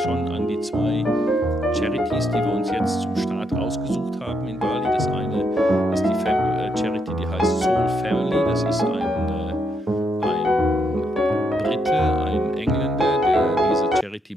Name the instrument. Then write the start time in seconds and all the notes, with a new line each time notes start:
grand piano
Already playing: G#4 F5
0.04 F2
0.39 G#3 D#4 F4
0.73 A#1 D3
1.05 G#3 A#3 D4 F4 D5
1.27 D#4 C5
1.42 D#2
1.63 F4 D5
1.75 G3 D4 D#4
1.98 G#4 F5
2.10 A#1 G4 D#5
2.33 G#4 F5
2.45 G3 D4 D#4
2.68 A#4 F#5
2.80 F#2 A#3
3.15 F#3 A#3 E4
3.52 C#2 C#3
3.89 F#3 A#3 E4
4.27 B1
4.61 G#3 B3 D#4 G#4 G#5
4.85 F#4 D#5 F#5
4.99 F#1
5.34 G#3 B3 D#4
5.57 C#4 E4 A4 C#5
5.69 F#2 F#3
5.92 D#4 D#5
6.04 F#3 A3 E4 E5
6.26 F#4 A4 D#5 F#5
6.39 B1
6.74 A3 B3 D#4
7.07 E2
7.40 F#3 G#3 C#4 E4 G#4 G#5
7.61 F#4 C#5 F#5
7.76 B1
8.10 F#3 G#3 C#4 E4
8.32 C#4 E4 G#4 C#5
8.46 A#1
8.66 E4 E5
8.79 G#3 A#3 C#4 G#4 G#5
9.01 G4 A#4 C#5 G5
9.15 D#2 G3
9.51 G3 C#4 D#4
9.87 G#2 G#3
10.23 G#3 B3 F#4 G#4 G#5
10.45 F#4 B4 F#5
10.58 D#2 D#3
10.94 G#3 B3 F#4
11.16 C#4 F#4 C#5
11.30 G#2
11.52 D#4 D#5
11.64 G#3 C4 E4 F#4 E5
11.86 F#4 C5 F#5
11.98 D#2
12.33 G#3 C4 F#4
12.67 C#2 C#3
12.99 B3 C#4 E4 G#4 G#5
13.23 F#4 F#5
13.34 G#1 E4 G#4 B4 E5
13.57 G#4 E5 G#5
13.70 B3 C#4 E4
13.92 F#4 A#4 C#5 F#5